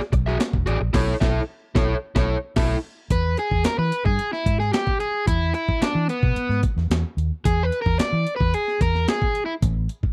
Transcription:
0.00 snare soft
0.12 0.36 B1 medium
0.12 muted overdriven electric guitar stroke soft
0.12 kick loud
0.12 closed hi-hat medium
0.26 0.37 F#4 medium
0.26 0.37 G#4 soft
0.26 0.36 E5 medium
0.26 snare soft
0.39 muted overdriven electric guitar stroke soft
0.39 snare loud
0.39 closed hi-hat medium
0.53 0.65 E1 medium
0.53 kick loud
0.66 0.79 A1 medium
0.66 0.77 F#4 medium
0.66 0.77 G#4 medium
0.66 0.77 D5 medium
0.66 closed hi-hat medium
0.81 0.93 A#1 medium
0.81 muted overdriven electric guitar stroke soft
0.93 1.12 B1 loud
0.93 1.12 E4 loud
0.93 1.13 A4 loud
0.93 1.13 C#5 loud
0.93 kick loud
0.93 snare loud
0.93 crash medium
1.21 1.40 B1 medium
1.21 1.40 E4 loud
1.21 1.40 A4 loud
1.21 1.39 E5 loud
1.21 kick medium
1.21 snare medium
1.75 1.94 B1 medium
1.75 1.94 E4 medium
1.75 1.94 A4 loud
1.75 1.94 C#5 medium
1.75 kick loud
1.75 snare loud
2.15 2.34 B1 loud
2.15 2.34 E4 medium
2.15 2.35 A4 loud
2.15 2.35 C#5 loud
2.15 kick loud
2.15 snare loud
2.56 2.75 B1 loud
2.56 2.76 E4 loud
2.56 2.75 A4 loud
2.56 2.75 E5 loud
2.56 kick loud
2.56 snare loud
2.56 crash medium
3.10 3.35 E2 loud
3.10 3.39 B4 loud
3.10 kick loud
3.10 closed hi-hat medium
3.37 3.64 G#4 loud
3.37 closed hi-hat medium
3.51 3.64 E2 medium
3.51 kick medium
3.64 3.78 A#4 medium
3.64 muted fingered electric bass stroke soft
3.64 snare loud
3.64 closed hi-hat loud
3.78 3.91 E3 medium
3.78 4.05 B4 medium
3.92 closed hi-hat medium
4.05 4.18 G2 medium
4.05 4.32 G#4 medium
4.05 kick loud
4.19 closed hi-hat medium
4.33 4.59 E4 medium
4.33 snare soft
4.46 4.70 G#2 medium
4.46 kick medium
4.46 closed hi-hat medium
4.60 4.73 G#4 medium
4.60 snare soft
4.73 5.00 G4 medium
4.73 snare loud
4.73 closed hi-hat medium
4.87 kick medium
5.00 5.27 G#4 medium
5.00 closed hi-hat medium
5.27 5.52 E2 loud
5.27 5.54 E4 loud
5.27 kick loud
5.27 closed hi-hat medium
5.54 5.83 E4 medium
5.54 closed hi-hat medium
5.68 muted fingered electric bass stroke soft
5.68 kick medium
5.82 6.09 D4 medium
5.82 muted fingered electric bass stroke soft
5.82 snare loud
5.82 closed hi-hat medium
5.95 6.08 E3 loud
6.09 6.60 B3 medium
6.09 closed hi-hat medium
6.23 6.35 B2 medium
6.23 kick loud
6.36 muted fingered electric bass stroke medium
6.36 closed hi-hat medium
6.49 6.62 G#2 medium
6.49 snare soft
6.63 kick medium
6.63 closed hi-hat medium
6.77 6.89 E2 medium
6.77 snare soft
6.90 7.03 E2 medium
6.90 snare loud
6.90 closed hi-hat medium
7.17 7.29 D#2 medium
7.17 closed hi-hat medium
7.45 7.69 E2 loud
7.45 7.63 G#4 loud
7.45 kick loud
7.45 closed hi-hat loud
7.63 7.81 B4 loud
7.72 closed hi-hat medium
7.82 7.98 A#4 loud
7.86 7.98 E2 loud
7.86 kick medium
7.99 8.36 D5 medium
7.99 muted fingered electric bass stroke soft
7.99 snare loud
7.99 closed hi-hat medium
8.13 8.25 E3 loud
8.27 closed hi-hat medium
8.36 8.54 B4 medium
8.40 8.52 E2 loud
8.40 kick medium
8.54 8.82 G#4 loud
8.54 closed hi-hat medium
8.68 snare soft
8.81 9.05 E2 loud
8.81 9.09 A#4 loud
8.81 kick medium
8.81 closed hi-hat medium
8.95 snare soft
9.08 9.42 G#4 medium
9.08 snare loud
9.08 closed hi-hat medium
9.22 kick loud
9.35 closed hi-hat medium
9.46 9.53 E4 medium
9.62 9.86 A1 loud
9.62 kick loud
9.62 closed hi-hat medium
9.89 closed hi-hat medium
10.03 muted fingered electric bass stroke medium
10.03 kick medium

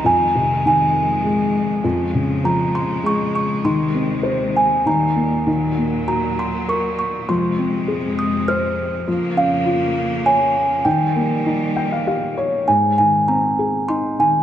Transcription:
0.00 1.80 D#3 medium
0.04 1.79 F2 medium
0.04 3.61 F2 medium
0.04 1.82 G#3 medium
0.04 0.66 G#5 medium
0.35 1.51 C3 soft
0.65 1.81 D#3 medium
0.65 1.51 G#5 medium
1.24 1.82 G#3 medium
1.84 3.60 F2 medium
1.84 3.63 C#3 medium
1.84 4.83 G#3 medium
2.14 3.31 C#3 soft
2.44 3.61 F3 medium
2.44 2.75 A#5 medium
2.75 3.05 C6 medium
3.03 3.62 G#3 medium
3.03 3.33 C#6 loud
3.35 3.66 C#6 medium
3.63 7.25 D#2 medium
3.63 4.85 C3 medium
3.63 4.84 D#3 medium
3.63 4.82 D#3 medium
3.63 4.58 C6 medium
3.95 4.83 C4 soft
4.23 4.83 C5 medium
4.57 4.70 G#5 medium
4.86 7.27 A#2 medium
4.86 5.45 D#3 medium
4.86 5.47 G3 medium
4.86 5.29 A#5 medium
5.16 5.46 A#3 soft
5.47 7.25 D#3 medium
5.47 7.27 F#3 medium
5.78 6.95 A#3 soft
6.07 7.25 F#4 soft
6.07 6.39 A#5 medium
6.39 6.53 C6 medium
6.68 7.27 A#4 medium
6.68 6.98 C#6 medium
6.99 7.30 C#6 medium
7.28 10.81 F2 medium
7.28 9.05 C3 medium
7.28 9.04 F3 medium
7.28 9.05 G#3 medium
7.28 8.15 C6 medium
7.59 8.74 C4 soft
7.88 9.04 G#4 soft
8.19 8.49 D#6 medium
8.48 9.06 C5 medium
8.48 8.90 F6 medium
9.07 10.84 C#3 medium
9.07 12.64 F3 medium
9.07 10.81 F3 medium
9.07 10.84 A#3 medium
9.37 10.52 C#4 soft
9.37 10.29 F5 medium
9.66 10.82 F4 medium
10.26 10.84 C#5 medium
10.26 10.88 G#5 loud
10.85 12.63 D#3 medium
10.85 12.66 D#3 medium
10.85 12.65 G3 medium
10.85 12.33 G5 medium
11.16 12.33 A#3 soft
11.46 12.64 D#4 soft
11.76 11.90 G5 medium
11.92 12.06 F5 medium
12.07 12.66 G4 soft
12.07 12.35 F5 medium
12.37 12.66 C#5 medium
12.68 14.43 G#2 medium
12.68 12.97 G#5 medium
12.98 14.15 D#3 soft
12.98 13.29 G#5 medium
13.28 14.43 C4 soft
13.28 13.90 A#5 medium
13.59 14.43 G#4 soft
13.89 14.43 D#4 soft
13.89 14.19 C6 loud
14.19 14.43 D#3 soft
14.19 14.43 G#5 medium

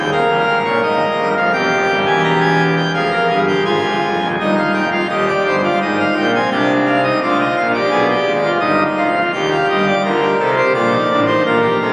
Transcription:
0.00 0.10 D#1 medium
0.00 0.10 D#2 medium
0.00 0.10 G5 medium
0.12 0.28 F1 medium
0.12 0.28 F2 medium
0.12 1.34 A#4 medium
0.12 0.58 F5 medium
0.29 0.46 G1 medium
0.29 0.45 G2 medium
0.48 0.64 G#1 medium
0.48 0.64 G#2 medium
0.64 0.81 A#1 medium
0.64 0.81 A#2 medium
0.64 0.80 C#5 medium
0.83 1.05 G#1 medium
0.83 1.05 G#2 medium
0.83 1.29 D#5 medium
1.19 1.34 G1 medium
1.19 1.34 G2 medium
1.36 1.52 F1 medium
1.36 1.51 F2 medium
1.36 1.52 F5 medium
1.53 1.69 E1 medium
1.53 1.69 E2 medium
1.53 2.75 G4 medium
1.53 1.99 G5 medium
1.70 1.86 F1 medium
1.70 1.86 F2 medium
1.90 2.05 G1 medium
1.90 2.05 G2 medium
2.06 2.82 E1 medium
2.06 2.82 E2 medium
2.06 2.22 G#5 medium
2.24 2.39 A#5 loud
2.41 2.63 G#5 medium
2.76 2.92 G5 medium
2.94 3.16 F1 medium
2.94 3.17 F2 medium
2.94 3.10 G#4 medium
2.94 3.40 F5 loud
3.12 3.27 A#4 medium
3.30 3.52 G1 medium
3.30 3.52 G2 medium
3.30 3.45 G#4 medium
3.47 3.63 G4 medium
3.47 3.63 G5 medium
3.64 3.81 G#1 medium
3.64 3.81 G#2 medium
3.64 4.27 F4 medium
3.64 4.27 G#5 loud
3.84 3.99 G1 medium
3.84 3.99 G2 medium
4.03 4.18 F1 medium
4.03 4.18 F2 medium
4.21 4.36 D#1 medium
4.21 4.36 D#2 medium
4.39 4.62 G1 medium
4.39 4.61 G2 medium
4.39 4.85 D#4 medium
4.39 4.55 D#5 medium
4.57 4.72 F5 medium
4.74 4.96 F1 medium
4.74 4.96 F2 medium
4.74 4.89 G5 medium
4.92 5.07 F4 medium
4.92 5.07 F5 medium
5.09 5.31 D#1 medium
5.09 5.32 D#2 medium
5.09 5.56 G4 medium
5.09 5.25 D#5 medium
5.28 5.43 D5 medium
5.46 5.68 G1 medium
5.46 5.68 G2 medium
5.46 5.61 C5 medium
5.63 5.79 F4 medium
5.63 5.78 D5 medium
5.81 6.03 G#1 medium
5.81 6.03 G#2 medium
5.81 6.27 D#4 medium
5.81 5.96 D#5 medium
6.00 6.14 F5 medium
6.17 6.38 A#1 medium
6.17 6.38 A#2 medium
6.17 6.31 G5 medium
6.35 6.49 C4 medium
6.35 6.49 G#5 medium
6.51 7.12 C2 medium
6.51 7.12 C3 medium
6.51 6.97 D4 medium
6.51 6.73 G5 medium
6.86 7.02 F5 medium
7.03 7.19 D#4 medium
7.03 7.19 D#5 medium
7.22 7.44 D2 medium
7.22 7.44 D3 medium
7.22 7.68 F4 medium
7.22 7.37 D5 medium
7.40 7.55 D#5 medium
7.57 7.79 A#1 medium
7.57 7.79 A#2 medium
7.57 7.72 F5 medium
7.74 7.90 G4 medium
7.74 8.50 D5 medium
7.90 8.13 B1 medium
7.90 8.13 B2 medium
7.90 8.07 G#4 medium
8.10 8.32 G4 medium
8.26 8.49 G#1 medium
8.26 8.49 G#2 medium
8.43 8.60 F4 medium
8.60 8.84 G1 medium
8.60 8.84 G2 medium
8.60 9.07 D#4 medium
8.60 8.83 D#5 medium
8.97 9.20 F1 medium
8.97 9.20 F2 medium
8.97 9.20 F5 medium
9.16 9.31 F4 medium
9.33 9.56 D#1 medium
9.33 9.56 D#2 medium
9.33 9.95 G4 medium
9.33 9.49 G5 medium
9.51 9.67 F5 medium
9.70 9.92 G1 medium
9.70 9.92 G2 medium
9.70 9.85 D#5 medium
9.87 10.02 D5 medium
10.04 10.26 D2 medium
10.04 10.26 D3 medium
10.04 10.20 F4 medium
10.04 10.50 A#4 medium
10.21 10.37 G4 medium
10.39 10.61 C2 medium
10.39 10.61 C3 medium
10.39 10.55 A4 medium
10.57 10.73 G4 medium
10.57 10.72 C5 medium
10.74 10.96 A#1 medium
10.74 10.97 A#2 medium
10.74 10.90 F4 medium
10.74 11.20 D5 medium
10.92 11.08 D#4 medium
11.10 11.32 A1 medium
11.10 11.32 A2 medium
11.10 11.26 D4 medium
11.27 11.43 D#4 medium
11.27 11.43 C5 medium
11.45 11.67 A#1 medium
11.45 11.67 A#2 medium
11.45 11.61 F4 medium
11.45 11.91 A#4 medium
11.62 11.78 G4 medium
11.80 11.92 C2 medium
11.80 11.92 C3 medium
11.80 11.92 A4 medium

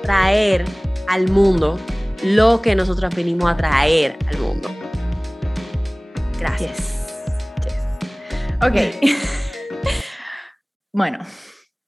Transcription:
0.00 0.27 D#1 loud
0.00 0.47 F#3 loud
0.00 0.47 A#3 medium
0.00 0.48 C#4 medium
0.00 0.48 D#4 loud
0.00 0.31 A#4 medium
0.00 kick medium
0.05 closed hi-hat medium
0.23 kick medium
0.23 snare soft
0.35 1.23 C#5 medium
0.35 closed hi-hat medium
0.50 1.21 F#3 loud
0.50 1.21 A#3 loud
0.50 1.22 C#4 medium
0.50 1.22 D#4 loud
0.50 kick medium
0.66 snare loud
0.66 closed hi-hat loud
0.84 kick medium
0.96 closed hi-hat medium
1.26 1.64 E1 loud
1.26 1.53 F#3 medium
1.26 1.54 G#3 medium
1.26 1.55 B3 medium
1.26 1.56 D#4 loud
1.26 kick loud
1.26 closed hi-hat medium
1.44 closed hi-hat medium
1.54 3.38 F#3 loud
1.54 3.40 G#3 medium
1.54 3.40 B3 medium
1.54 3.40 D#4 loud
1.54 kick medium
1.54 closed hi-hat medium
1.76 snare soft
1.88 2.12 E1 medium
1.88 2.04 G#3 loud
1.88 2.04 F#4 loud
1.88 2.04 B4 loud
1.88 snare loud
1.88 closed hi-hat medium
2.19 2.45 G#3 loud
2.19 2.45 F#4 loud
2.19 2.45 B4 loud
2.19 closed hi-hat medium
2.37 kick loud
2.50 closed hi-hat medium
2.68 kick medium
2.80 3.03 F#1 medium
2.80 closed hi-hat medium
3.11 snare loud
3.11 closed hi-hat loud
3.39 3.88 D#1 loud
3.39 3.62 F#3 medium
3.39 3.62 A#3 medium
3.39 3.63 C#4 medium
3.39 3.63 D#4 loud
3.39 closed hi-hat medium
3.59 kick loud
3.69 4.70 F#3 loud
3.69 4.71 A#3 medium
3.69 4.71 C#4 loud
3.69 4.71 D#4 loud
3.69 kick loud
3.69 closed hi-hat medium
3.89 closed hi-hat medium
4.02 closed hi-hat medium
4.21 kick loud
4.21 snare soft
4.32 4.56 F#1 loud
4.32 4.49 F#3 loud
4.32 4.49 D#4 medium
4.32 4.49 A#4 loud
4.32 snare loud
4.32 closed hi-hat medium
4.63 4.90 F#3 loud
4.63 4.90 D#4 loud
4.63 4.90 A#4 loud
4.63 closed hi-hat medium
4.81 4.94 F#3 loud
4.81 4.95 A#3 medium
4.81 4.95 C#4 medium
4.81 4.95 D#4 loud
4.93 5.17 A#1 loud
4.93 5.38 F3 loud
4.93 5.39 G#3 medium
4.93 5.39 C4 medium
4.93 5.40 D#4 loud
4.93 kick medium
4.93 closed hi-hat medium
5.12 kick medium
5.12 snare soft
5.24 closed hi-hat medium
5.42 6.11 F3 medium
5.42 6.12 G#3 medium
5.42 6.12 C4 medium
5.42 6.13 D#4 loud
5.42 kick medium
5.56 snare loud
5.56 closed hi-hat loud
5.74 kick loud
5.85 closed hi-hat medium
6.15 6.54 E1 loud
6.15 6.44 E2 medium
6.15 6.45 F#3 medium
6.15 6.45 G#3 medium
6.15 6.45 B3 medium
6.15 6.46 D#4 loud
6.15 kick loud
6.15 closed hi-hat medium
6.34 closed hi-hat medium
6.47 8.31 E2 loud
6.47 8.29 F#3 medium
6.47 8.31 G#3 medium
6.47 8.32 B3 medium
6.47 8.31 D#4 loud
6.47 8.57 D#5 medium
6.47 kick medium
6.47 closed hi-hat medium
6.66 snare soft
6.77 7.01 E1 medium
6.77 snare loud
6.77 closed hi-hat medium
7.08 closed hi-hat medium
7.27 kick loud
7.40 closed hi-hat medium
7.57 kick loud
7.69 7.93 F#1 medium
7.69 closed hi-hat medium
8.01 snare loud
8.01 closed hi-hat loud
8.30 8.77 D#1 medium
8.30 8.52 F#3 medium
8.30 8.53 A#3 medium
8.30 8.53 C#4 medium
8.30 8.54 D#4 loud
8.30 closed hi-hat medium
8.49 kick loud
8.61 9.61 F#3 loud
8.61 9.61 A#3 medium
8.61 9.62 C#4 medium
8.61 9.62 D#4 loud
8.61 kick loud
8.61 closed hi-hat medium
8.79 closed hi-hat medium
8.92 9.50 C#5 medium
8.92 closed hi-hat medium
9.22 9.46 F#1 loud
9.22 snare loud
9.22 closed hi-hat loud
9.53 10.01 A#4 medium
9.53 closed hi-hat medium
9.70 10.01 F#3 medium
9.70 10.01 A#3 medium
9.70 10.01 C#4 medium
9.70 10.01 D#4 loud
9.83 10.01 D#1 loud
9.83 kick medium
9.83 closed hi-hat medium

